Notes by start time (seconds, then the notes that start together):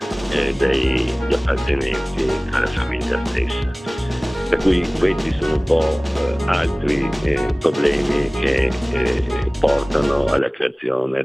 Already playing: A#3 D#4 F#4 C#5
0.00 A#3 D#4 G#4
0.10 F#1, snare, closed hi-hat
0.17 snare, closed hi-hat
0.23 F#3, snare, closed hi-hat
0.29 snare, closed hi-hat
0.34 F#1 A#3 D#4 G#4, snare, open hi-hat
0.59 A#1 F#3 A#3 D#4 G#4, closed hi-hat
0.72 C#4, snare
0.83 B1 A#3 B3 C#4 D#4 A#4 A#5, kick, closed hi-hat
0.96 D#4, snare
1.07 A#3, snare, closed hi-hat
1.20 C#4 D#4 A#4
1.32 snare, closed hi-hat
1.45 kick
1.56 C#4 D#4 G#4, snare, closed hi-hat
1.69 kick
1.80 F#1, closed hi-hat
1.93 C#4 D#4 A#4, snare
2.06 closed hi-hat
2.17 B3, snare
2.29 C#4 D#4 A#4, snare, closed hi-hat
2.53 B3 C#4 D#4 A#4, closed hi-hat
2.65 F#4, snare
2.77 B1 B3 C#4 D#4 G#4 A#4, kick, closed hi-hat
2.89 D#4
3.01 A#3, snare, closed hi-hat
3.13 C#4 D#4 A#4
3.25 snare, closed hi-hat
3.38 kick
3.49 C#4 D#4 G#4, closed hi-hat
3.62 kick
3.75 closed hi-hat
3.86 C#4 D#4 A#4, snare
3.98 B1, closed hi-hat
4.10 B3, snare
4.22 B1 D#4, snare, open hi-hat
4.34 F#1 C#4 D#4 A#4
4.46 B3, closed hi-hat
4.59 F#1 F#4, snare
4.70 F#1 F#3 A#3 D#4 F#4 G#4 C#5, kick, closed hi-hat
4.83 A#3, snare
4.94 D#3, snare, closed hi-hat
5.07 A#3 D#4 G#4
5.18 snare, closed hi-hat
5.31 kick
5.42 A#3 D#4 F#4, snare, closed hi-hat
5.55 kick
5.67 C#2, closed hi-hat
5.80 A#3 D#4 G#4, snare
5.91 closed hi-hat
6.04 F#3, snare
6.15 A#3 D#4 G#4, snare, closed hi-hat
6.39 F#3 A#3 D#4 G#4, closed hi-hat
6.52 C#4, snare
6.64 F#1 F#3 A#3 D#4 G#4 D#5, kick, closed hi-hat
6.76 A#3
6.87 D#3, snare, closed hi-hat
7.01 A#3 D#4 G#4
7.13 snare, closed hi-hat
7.25 kick
7.36 A#3 D#4 F#4, closed hi-hat
7.50 kick
7.61 closed hi-hat
7.73 A#3 D#4 G#4, snare
7.84 F#1, snare, closed hi-hat
7.92 snare, closed hi-hat
7.97 F#3, snare, closed hi-hat
8.03 snare, closed hi-hat
8.09 F#1 A#3 D#4 G#4, snare, open hi-hat
8.33 A#1 F#3 A#3 D#4 G#4, closed hi-hat
8.46 C#4, snare
8.57 B1 B3 C#4 D#4 A#4 A#5, kick, closed hi-hat
8.70 D#4, snare
8.82 A#3, snare, closed hi-hat
8.94 C#4 D#4 A#4
9.06 snare, closed hi-hat
9.19 kick
9.30 C#4 D#4 G#4, closed hi-hat
9.42 kick
9.54 F#1, closed hi-hat
9.67 C#4 D#4 A#4, snare
9.79 closed hi-hat
9.90 B3, snare
10.02 C#4 D#4 A#4, snare, closed hi-hat
10.27 B3 C#4 D#4 A#4, closed hi-hat